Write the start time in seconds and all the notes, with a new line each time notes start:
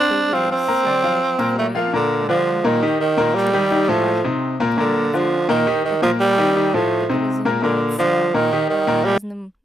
Already playing: C4 C5
0.00 D4 C6
0.32 F3 C4 F4 F5
0.52 C4
0.68 A#3 A#4 A#5
0.86 D3 D4 D5
1.04 F3 F4 F5
1.39 A#2 A#3 A#4
1.59 A3
1.75 F3 A#3 F4 F5
1.93 A#2 D3 A#3 A#4
2.29 D3 F3 D4 F4
2.64 A#2 D#3 A#3 A#4
2.82 D#3 D#4 G4
3.01 D#3
3.17 A#2 A#3 A#4
3.35 G3
3.53 D#3 D#4 G4
3.71 D#3 D#4 G4
3.89 A2 F3 A3 A4
4.24 C3 C4 D#4
4.60 A#2 A#3 A#4
4.78 A#2 D3 A#3 A#4
5.14 D3 F3 D4 F4
5.49 A#2 D#3 A#3 A#4
5.67 D#3 D#4 G4
5.85 D#3
6.02 A#2 F3 A#3 A#4
6.20 G3
6.38 D#3 D#4 G4
6.56 D#3 D#4 G4
6.74 A2 F3 A3 A4
7.09 C3 C4 D#4
7.45 A#2 A#3 A#4
7.63 A#2 D3 A#3 A#4
7.98 D3 F3 D4 F4
8.34 A#2 D#3 A#3 A#4
8.52 D#3 D#4 G4
8.70 D#3
8.87 A#2 A#3 A#4
9.05 G3